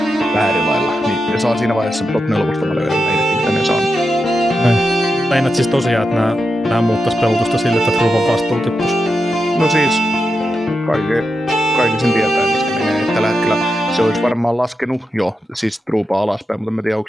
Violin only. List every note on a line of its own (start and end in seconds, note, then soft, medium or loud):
0.00 0.22 D#4 medium
0.20 1.01 D4 loud
1.02 1.52 D4 medium
2.89 3.45 A4 loud
3.43 3.98 G4 loud
3.97 4.23 F4 loud
4.24 4.52 F4 medium
4.50 5.33 G4 loud
5.31 5.85 F4 medium
6.65 7.74 F4 loud
7.72 8.01 A4 loud
8.00 8.53 A#4 loud
8.80 9.08 G4 medium
9.07 9.58 F4 loud
9.59 10.62 A4 loud
11.48 11.98 A4 loud
12.02 12.83 G4 loud
12.82 13.10 D#4 loud
13.08 14.32 D4 loud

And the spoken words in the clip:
vähän eri lailla. Niin ne saa siinä vaiheessa top 4 paljon enemmän irti, mitä ne saa nyt. Ei. Meinaat siis tosiaan, että nämä, nämä muuttaisi pelutusta sille, että Truupan vastuu tippuisi? No siis, kai se, kai ne sen tietää, missä ne menee. Että tällä hetkellä se olisi varmaan laskenut jo, siis Truupa alaspäin, mutta en tiedä, onko